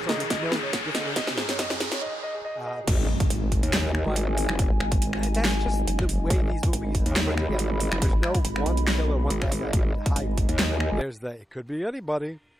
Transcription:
Already playing: G#2 D#3 D#4 G#4, riser
0.09 D#5, snare, closed hi-hat
0.20 G#4, closed hi-hat
0.30 D#5, kick, snare, closed hi-hat
0.42 G#4
0.52 G#4, snare
0.63 C#5
0.73 G#4, kick, snare, closed hi-hat
0.84 G#4
0.95 D#5, snare, open hi-hat
1.06 G#4
1.16 D#5, kick, snare, closed hi-hat
1.27 G#4, snare
1.37 G#4, snare
1.49 C#5, snare, closed hi-hat
1.59 D#5, kick, snare, closed hi-hat
1.70 G#4, snare
1.80 G#4, snare, closed hi-hat
1.92 C#5, snare, closed hi-hat
2.02 D#5
2.13 G#4
2.23 D#5
2.34 G#4
2.45 D#5
2.56 G#4
2.66 D#5
2.77 G#4
2.87 G#1 G#3 D#4 D#5 G#5, kick, closed hi-hat, crash, impact
3.20 kick, closed hi-hat
3.30 G#1, closed hi-hat
3.52 kick, closed hi-hat
3.63 D#2, closed hi-hat
3.73 snare, clap, closed hi-hat
3.95 finger snap
4.06 G#1
4.16 closed hi-hat
4.38 open hi-hat
4.49 F#1, finger snap
4.59 kick, closed hi-hat
4.70 G#1
4.80 G#1, finger snap
4.92 kick, closed hi-hat
5.02 closed hi-hat
5.13 finger snap
5.23 closed hi-hat
5.35 closed hi-hat
5.45 snare, clap, closed hi-hat
5.66 G#1
5.87 F#1, closed hi-hat
5.99 finger snap, kick
6.09 open hi-hat
6.30 G#1 B5, kick, closed hi-hat
6.63 kick, closed hi-hat
6.73 G#1, closed hi-hat
6.95 kick, closed hi-hat
7.06 D#2, closed hi-hat
7.16 snare, clap, closed hi-hat
7.38 finger snap
7.49 G#1
7.59 closed hi-hat
7.80 open hi-hat
7.92 F#1, finger snap
8.02 kick, closed hi-hat
8.13 G#1
8.23 finger snap
8.35 kick, closed hi-hat
8.45 G#1, closed hi-hat
8.56 finger snap
8.66 B1, closed hi-hat
8.77 closed hi-hat
8.87 snare, clap, closed hi-hat
9.30 G#1, closed hi-hat
9.42 finger snap, kick
9.52 open hi-hat
9.73 G#1 G#5, kick, closed hi-hat
10.06 kick, closed hi-hat
10.16 G#1, closed hi-hat
10.38 kick, closed hi-hat
10.49 D#2, closed hi-hat
10.59 snare, clap, closed hi-hat
10.80 finger snap
10.92 G#1

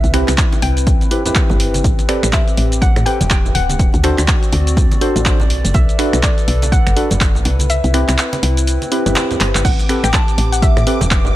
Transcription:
Already playing: C4 E4 B4 E5
0.04 C2, closed hi-hat, high conga, shaker
0.14 C4 E4 G4 B4, finger snap, open hi-hat, muted conga
0.28 C2, finger snap, clap, closed hi-hat, shaker
0.38 kick, clap, closed hi-hat, shaker
0.52 closed hi-hat, muted conga, shaker
0.62 C2 G5, open hi-hat
0.77 closed hi-hat, shaker
0.87 kick, closed hi-hat, shaker
1.01 closed hi-hat, muted conga, shaker
1.11 C4 E4 G4 B4, open hi-hat
1.25 C4 E4 G4 B4, closed hi-hat, low conga, shaker
1.35 kick, clap, closed hi-hat, muted conga, shaker
1.50 G1, low conga, shaker
1.60 open hi-hat
1.74 closed hi-hat, high conga, shaker
1.84 A1 G4, kick, closed hi-hat, shaker
1.99 closed hi-hat, muted conga, shaker
2.09 C4 G4 A4 B4 D5, finger snap, open hi-hat
2.23 A1, finger snap, closed hi-hat, shaker
2.33 E5, kick, clap, closed hi-hat, muted conga, shaker
2.48 closed hi-hat, shaker
2.57 A1, open hi-hat
2.72 closed hi-hat, shaker
2.82 F#5, kick, closed hi-hat, muted conga, high conga, shaker
2.96 A2, finger snap, closed hi-hat, shaker
3.06 C4 G4 A4 B4 G5, open hi-hat
3.21 E1, closed hi-hat, muted conga, low conga, shaker
3.30 G5, kick, clap, closed hi-hat, shaker
3.46 low conga, shaker
3.55 D1 F#5, open hi-hat
3.69 closed hi-hat, muted conga, high conga, shaker
3.79 C4 F#4 D5, kick, closed hi-hat, shaker
3.93 D2, closed hi-hat, high conga, shaker
4.04 D4 F#4 A4 C5, finger snap, open hi-hat, muted conga
4.18 D2, finger snap, clap, closed hi-hat, shaker
4.28 kick, clap, closed hi-hat, shaker
4.43 closed hi-hat, shaker
4.52 D2, open hi-hat, muted conga
4.67 closed hi-hat, shaker
4.77 kick, closed hi-hat, shaker
4.91 closed hi-hat, muted conga, shaker
5.01 D4 F#4 A4 C5, open hi-hat
5.16 A1, closed hi-hat, low conga, shaker
5.25 D4 F#4 A4 C5, kick, clap, closed hi-hat, shaker
5.40 muted conga, low conga, shaker
5.50 B1 A4 B4, open hi-hat
5.65 F#1, closed hi-hat, high conga, shaker
5.74 B1 E5, kick, closed hi-hat, muted conga, shaker
5.89 closed hi-hat, shaker
5.99 D4 F#4 A4 B4, finger snap, open hi-hat
6.13 B1, finger snap, closed hi-hat, shaker
6.23 D5, kick, clap, closed hi-hat, muted conga, shaker
6.38 closed hi-hat, shaker
6.48 B1, open hi-hat
6.62 closed hi-hat, muted conga, shaker
6.72 F#5, kick, closed hi-hat, high conga, shaker
6.87 F#1, finger snap, closed hi-hat, shaker
6.96 D4 F#4 A4 B4, open hi-hat
7.11 F#1, closed hi-hat, muted conga, low conga, shaker
7.21 kick, clap, closed hi-hat, shaker
7.35 low conga, shaker
7.45 C2 C4 E4, open hi-hat, muted conga
7.59 closed hi-hat, high conga, shaker
7.70 E5, closed hi-hat, shaker
7.84 C2, closed hi-hat, high conga, shaker
7.94 C4 E4 G4 B4, finger snap, open hi-hat, muted conga
8.08 C2, finger snap, clap, closed hi-hat, shaker
8.18 clap, closed hi-hat, shaker
8.33 closed hi-hat, muted conga, shaker
8.43 C2, open hi-hat
8.57 closed hi-hat, shaker
8.67 closed hi-hat, shaker
8.82 closed hi-hat, muted conga, shaker
8.92 C4 E4 G4 B4, open hi-hat
9.06 G1 C4 E4 G4 B4, closed hi-hat, low conga, shaker
9.15 clap, closed hi-hat, muted conga, shaker
9.31 closed hi-hat, low conga, shaker
9.40 G1, clap, open hi-hat
9.55 G1, clap, closed hi-hat, high conga, shaker
9.65 A1 G4 F#5 D6, kick, closed hi-hat, crash, shaker
9.79 closed hi-hat, muted conga, shaker
9.89 C4 G4 A4 B4, finger snap, open hi-hat
10.03 A1 G5, finger snap, closed hi-hat, shaker
10.13 A5, kick, clap, closed hi-hat, muted conga, shaker
10.28 closed hi-hat, shaker
10.38 A1, open hi-hat
10.52 F#5, closed hi-hat, shaker
10.62 E5, kick, closed hi-hat, muted conga, high conga, shaker
10.77 A2, finger snap, closed hi-hat, shaker
10.87 C4 G4 A4 B4, open hi-hat
11.01 E1, closed hi-hat, muted conga, low conga, shaker
11.11 kick, clap, closed hi-hat, shaker
11.25 low conga, shaker

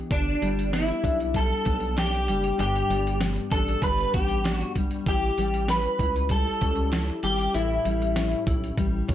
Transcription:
Already playing: E3 B3 D4 G4
0.11 G1 D4, kick, closed hi-hat
0.42 G1 G3, closed hi-hat
0.59 closed hi-hat
0.72 B3 E4, snare, closed hi-hat
0.88 closed hi-hat
1.03 B1 D4, kick, closed hi-hat
1.20 closed hi-hat
1.34 G3 A4, kick, closed hi-hat
1.65 B1 B3, kick, closed hi-hat
1.80 closed hi-hat
1.96 D4 G4, snare, closed hi-hat
2.27 F#1 G3, closed hi-hat
2.44 closed hi-hat
2.58 G1 G2 D4 G4, closed hi-hat
2.75 closed hi-hat
2.89 G1 G3, closed hi-hat
3.07 closed hi-hat
3.21 B3, snare, closed hi-hat
3.36 closed hi-hat
3.52 A1 D4 A4, kick, snare, closed hi-hat
3.68 closed hi-hat
3.82 G1 G3 B4, kick, closed hi-hat
3.98 closed hi-hat
4.14 A1 B3 G4, kick, closed hi-hat
4.28 closed hi-hat
4.44 D4, snare, closed hi-hat
4.55 F#4
4.61 closed hi-hat
4.75 G3, kick, closed hi-hat
4.91 closed hi-hat
5.06 A1 E4 G4, kick, closed hi-hat
5.38 A1 G3, closed hi-hat
5.54 closed hi-hat
5.68 C#4 B4, snare, closed hi-hat
5.84 closed hi-hat
5.99 C#2 E4, kick, closed hi-hat
6.16 closed hi-hat
6.29 G3 A4, kick, closed hi-hat
6.61 C#2 C#4, kick, closed hi-hat
6.75 closed hi-hat
6.91 E4, snare, closed hi-hat
7.23 G#1 G3 G4, closed hi-hat
7.39 closed hi-hat
7.53 A1 A2 E4, closed hi-hat
7.84 A1 G3, closed hi-hat
8.02 closed hi-hat
8.15 C#4, snare, closed hi-hat
8.31 closed hi-hat
8.46 B1 E4, kick, closed hi-hat
8.64 closed hi-hat
8.77 A1 G3, kick, closed hi-hat
9.08 C#2 C#4, kick, closed hi-hat

